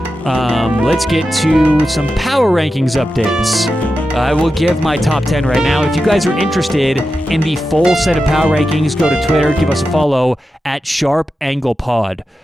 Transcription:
Already playing: D2 F3 D4 F4 G4 B4
0.05 high bongo, high conga, high timbale, long guiro, claves
0.20 F3 F4 G4, high bongo, high conga
0.34 C2, high bongo, low bongo, high conga, high timbale, low timbale, short guiro
0.49 E3 C4 E4 A4 E5, high conga, high timbale, short guiro, claves
0.63 E3 B3 E4 G4 E5, high bongo, high conga, long guiro
0.78 G3 E4 G4 B4, high bongo, high conga
0.92 high bongo, high conga, high timbale, low timbale, short guiro, claves
1.07 G2 E3 E4 C5 E5, high bongo, high conga, short guiro
1.21 C4 A4, high bongo, high conga, high timbale, long guiro
1.36 G3 G4 B4, high conga, high timbale, claves
1.50 C2 E4 B4, high bongo, low bongo, high conga, low timbale, short guiro
1.65 E3 E4 E5, high conga, high timbale, short guiro
1.79 E4 C5, high bongo, high timbale, long guiro, claves
1.93 G3 G4 B4, high bongo, high conga
2.08 high bongo, high conga, high timbale, low timbale, short guiro
2.22 G2 G3 G4 B4, high bongo, short guiro
2.52 G3 G4 B4
2.81 E3 E4 E5
2.95 F2 F3 F4 F5, high bongo, high conga, high timbale, long guiro
3.10 high conga
3.24 A3 F4 A4 C5 D5, high bongo, high conga, high timbale, low timbale, short guiro, claves
3.38 A2, high bongo, high conga, short guiro
3.53 F3 E4 F4 C5 F5, high bongo, high conga, high timbale, long guiro
3.67 A3 C4 A4 C5, high bongo, high conga, high timbale, claves
3.81 C2, high bongo, low bongo, high conga, low timbale, short guiro
3.96 D#3 D#4 A#4 D#5, high bongo, high timbale, short guiro
4.10 high bongo, high conga, high timbale, long guiro, claves
4.25 G3 G4 A#4, high conga
4.39 high bongo, high conga, high timbale, low timbale, short guiro
4.54 F2 A3 A4 C5, high bongo, high conga, short guiro
4.68 D#3 D#4 D#5, high bongo, high conga, low conga, high timbale, long guiro, claves
4.82 C2, high bongo, high conga, low conga, high timbale
4.97 A#1 A3 A4 C5, high bongo, low bongo, high conga, low timbale, short guiro
5.11 high conga, high timbale, short guiro, claves
5.26 D3 D4 D5, high bongo, high conga, high timbale, long guiro
5.40 high conga
5.54 F3 D4 F4 A4 A#4, high bongo, high conga, high timbale, low timbale, short guiro, claves
5.68 F2, high bongo, high conga, short guiro
5.82 D3 D4 A4 D5, high bongo, high conga, high timbale, long guiro
5.96 F3 A3 F4 A4, high bongo, high conga, high timbale, claves
6.12 E2, high bongo, low bongo, high conga, low timbale, short guiro
6.25 D3 B3 D4 G4 D5, high bongo, high timbale, short guiro
6.41 high bongo, high conga, high timbale, long guiro, claves
6.56 G3 G4 B4, high conga
6.69 high bongo, high conga, high timbale, low timbale, short guiro
6.83 D#2 G3 G4 A#4, high bongo, high conga, short guiro
6.98 D#3 D#4 D#5, high bongo, high conga, low conga, high timbale, long guiro, claves
7.12 D#2, high bongo, high conga, high timbale
7.27 D2 G3 G4 A#4, high bongo, low bongo, high conga, low timbale, short guiro
7.42 high timbale, short guiro, claves
7.56 D3 D4 D5, high bongo, high conga, high timbale, long guiro
7.71 high conga
7.84 F3 F4 A4 F5, high bongo, high conga, high timbale, low timbale, short guiro, claves
7.99 A1, high bongo, high conga, short guiro
8.13 D3 D4 A4 D5 E5, high bongo, high conga, high timbale, long guiro
8.28 F3 E4 F4 A4 C5, high bongo, high conga, high timbale, claves
8.42 G1, high bongo, low bongo, high conga, low timbale, short guiro
8.56 D3 D4 F4 D5, high bongo, high conga, high timbale, short guiro
8.71 high bongo, high conga, high timbale, long guiro, claves
8.85 F3 F4 G4, high conga
8.99 A#4 F5, high bongo, high conga, high timbale, low timbale, short guiro
9.14 C2 G3 G4 A#4, high bongo, high conga, short guiro
9.28 E3 E4 G4 E5, high bongo, high conga, low conga, high timbale, long guiro, claves
9.43 E2 E4 C5, high bongo, high conga, high timbale
9.57 F2 G3 G4 A#4, high bongo, low bongo, high conga, low timbale, short guiro
9.71 F4 D5, high timbale, short guiro, claves
9.86 F3 F4 F5, high bongo, high conga, high timbale, long guiro

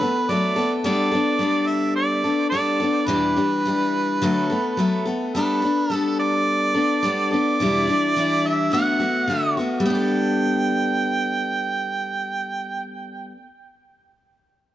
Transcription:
Already playing: B4
0.01 A3 B3 A4
0.29 F#3 A3 B3 A4 D5
0.56 A3 B3 A4
0.84 G3 B3 D4 A4 D5
1.11 B3 D4 A4
1.39 G3 B3 D4 A4
1.67 E5
1.96 D5
2.24 B3 D4 A4
2.50 G3 B3 D4 D5
2.55 A4
2.80 B3 D4 A4
3.06 E2 B2 E3 G3 D4 G4 B4
3.36 E3 G3 D4 G4
3.65 E3 G3 D4 G4
4.22 D3 F#3 A3 B3 A4
4.50 A3 B3 A4
4.77 F#3 A3 B3 A4
5.05 A3 B3 A4
5.34 G3 B3 D4 A4 B4
5.62 B3 D4 A4
5.90 G3 B3 D4 A4
6.19 D5
6.74 B3 D4 A4
7.03 G3 B3 D4 A4
7.31 B3 D4 A4 D5
7.60 E2 B2 E3 G3 D4 E4
7.87 E3 G3 D4 E4
8.16 E3 G3 D4 E4
8.47 E5
8.71 D3 A3 B3 F#4 F#5
9.00 A3 B3 F#4
9.28 D3 A3 B3 F#4
9.57 A3 B3 F#4
9.80 G3
9.85 B3 G5
9.90 D4
9.95 A4

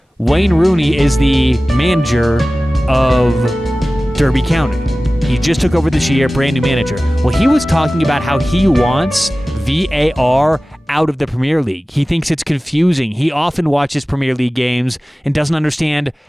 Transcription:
0.27 D2 A3 D4 F#4, kick, closed hi-hat
0.47 closed hi-hat
0.65 closed hi-hat
0.82 D2, closed hi-hat
0.98 A1 A4, snare, closed hi-hat
1.33 C#2, closed hi-hat
1.53 closed hi-hat
1.69 A3 D4 F#4 D5, kick, closed hi-hat
2.04 D2, snare, closed hi-hat
2.23 closed hi-hat
2.39 D3 A3 D4 F#4 C#5, snare, closed hi-hat
2.75 A#1, kick, closed hi-hat
2.94 closed hi-hat
3.03 C#5
3.09 B1 B2 A3 D4 F#4 B4, kick, closed hi-hat
3.30 closed hi-hat
3.45 A4, closed hi-hat
3.64 B1, closed hi-hat
3.80 F#1, snare, closed hi-hat
3.99 closed hi-hat
4.15 A1 A3 D4 F#4, closed hi-hat
4.35 closed hi-hat
4.50 B1 B2 A3 D4 F#4 B4, kick, closed hi-hat
4.72 closed hi-hat
4.86 A1, kick, closed hi-hat
5.05 kick, closed hi-hat
5.21 B2 A3 D4 F#4, snare, closed hi-hat
5.42 closed hi-hat
5.57 D#2, kick, closed hi-hat
5.76 closed hi-hat
5.92 E2 E3 B3 D4 G4, kick, closed hi-hat
6.11 closed hi-hat
6.29 closed hi-hat
6.47 E2, closed hi-hat
6.63 B1 B4, snare, closed hi-hat
6.97 D2 B3 D4 G4, closed hi-hat
7.18 closed hi-hat
7.33 E2 E3 B3 D4 G4 E5, kick, closed hi-hat
7.70 E2, closed hi-hat
7.88 closed hi-hat
8.04 E3 B3 D4 G4 D5, snare, closed hi-hat
8.40 F#1, kick, closed hi-hat
8.59 closed hi-hat
8.75 G1 G3 A#3 D4 A4 D5, kick, closed hi-hat
9.11 C#5, closed hi-hat
9.30 G1, closed hi-hat
9.47 D2, snare, closed hi-hat
9.65 closed hi-hat
9.80 G1, closed hi-hat
10.00 closed hi-hat
10.16 A1 G3 A#3 D4 A4 D5, kick, closed hi-hat
10.37 closed hi-hat
10.51 A#1, kick, closed hi-hat
10.70 A#1, kick, closed hi-hat
10.87 A1 G3 A#3 D4 A4, snare, closed hi-hat
11.23 G1, kick, closed hi-hat
11.42 G1, closed hi-hat

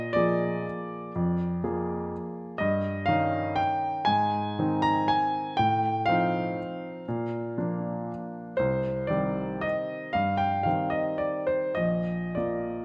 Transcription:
Already playing: A#2 D#5
0.13 F3 A#3 G#4 D5
1.15 F2
1.64 F3 A#3 G#4
2.58 G2 D#5
3.06 D#3 C#4 D#4 F5
3.56 G5
4.05 G#2 G#5
4.59 D#3 C4 D#4
4.82 A#5
5.08 G#5
5.57 A2 G5
6.06 F3 C4 D#4 F5
7.08 A#2
7.57 F3 A#3 D4
8.57 C2 C5
9.07 D#3 G3 C4 D5
9.61 D#5
10.13 G2 F5
10.37 G5
10.63 D#3 G3 C4 F5
10.90 D#5
11.18 D5
11.47 C5
11.75 A#1 D#5
12.35 F3 A#3 F4 D5

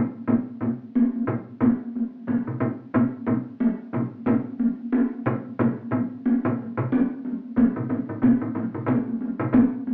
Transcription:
0.15 taiko high
0.28 taiko low-mid, taiko mid, taiko high
0.61 taiko low-mid, taiko mid, taiko high
0.82 taiko high
0.95 taiko high
1.16 taiko high
1.27 taiko low-mid, taiko mid, taiko high
1.49 taiko high
1.61 taiko low-mid, taiko mid, taiko high
1.82 taiko high
1.96 taiko high
2.15 taiko high
2.28 taiko low-mid, taiko mid, taiko high
2.47 taiko low-mid, taiko mid, taiko high
2.60 taiko low-mid, taiko mid, taiko high
2.82 taiko high
2.94 taiko low-mid, taiko mid, taiko high
3.15 taiko high
3.27 taiko low-mid, taiko mid, taiko high
3.48 taiko high
3.60 taiko high
3.93 taiko low-mid, taiko mid, taiko high
4.14 taiko high
4.26 taiko low-mid, taiko mid, taiko high
4.47 taiko high
4.60 taiko high
4.79 taiko high
4.92 taiko high
5.13 taiko high
5.26 taiko low-mid, taiko mid, taiko high
5.46 taiko high
5.59 taiko low-mid, taiko mid, taiko high
5.80 taiko high
5.92 taiko low-mid, taiko mid, taiko high
6.13 taiko high
6.26 taiko high
6.45 taiko low-mid, taiko mid, taiko high
6.59 taiko high
6.77 taiko low-mid, taiko mid, taiko high
6.92 taiko high
7.12 taiko high
7.25 taiko high
7.44 taiko high
7.56 taiko low-mid, taiko mid, taiko high
7.76 taiko low-mid, taiko mid, taiko high
7.90 taiko low-mid, taiko mid, taiko high
8.09 taiko low-mid, taiko mid, taiko high
8.22 taiko low-mid, taiko mid, taiko high
8.41 taiko low-mid, taiko mid, taiko high
8.55 taiko low-mid, taiko mid, taiko high
8.74 taiko low-mid, taiko mid, taiko high
8.86 taiko low-mid, taiko mid, taiko high
9.08 taiko high
9.21 taiko high
9.40 taiko low-mid, taiko mid, taiko high
9.53 taiko low-mid, taiko mid, taiko high
9.74 taiko high
9.87 taiko high

